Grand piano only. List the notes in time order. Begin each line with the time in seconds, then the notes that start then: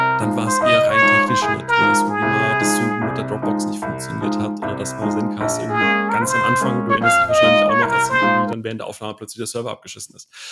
Already playing: C2 C3
0.20 F3 G#3 D#4
0.61 C2
1.01 F3 G#3 D#4
1.42 C2
1.80 F3 G#3 D#4
2.22 C2 C3
2.60 F3 G#3 D#4
3.01 C2 C3
3.42 F3 G#3 D#4
3.82 C2
4.21 F3 G#3 D#4
4.62 C2 C3
5.02 F3 G#3 D#4
5.41 A#1
5.81 G#3 A#3 C#4
6.22 F1
6.61 G#3 A#3 C#4
7.01 F2
7.42 G#3 D#4 F4
7.82 C2
8.21 G#3 D#4 F4